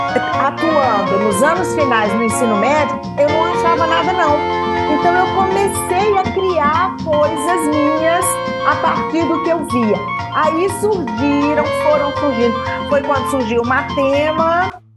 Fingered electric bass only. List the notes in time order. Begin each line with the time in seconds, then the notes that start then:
Already playing: A#1
0.34 A#2
1.07 A#1
1.32 A#1
1.56 A#1
2.30 A#2
3.03 A#1
3.28 F1
3.53 F1
4.27 F2
5.02 F1
5.26 F1
5.51 F1
6.24 F2
6.99 F1
7.23 A#1
7.73 A#1
8.21 A#1
9.21 A#1
9.70 A#1
10.19 A#1
11.18 F1
11.68 F1
12.17 F1
13.16 F1
13.65 F1
14.14 F1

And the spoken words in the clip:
atuando nos anos finais no ensino médio, eu não achava nada não. Então eu comecei a criar coisas minhas a partir do que eu via. Aí surgiram, foram surgindo. Foi quando surgiu o Matema,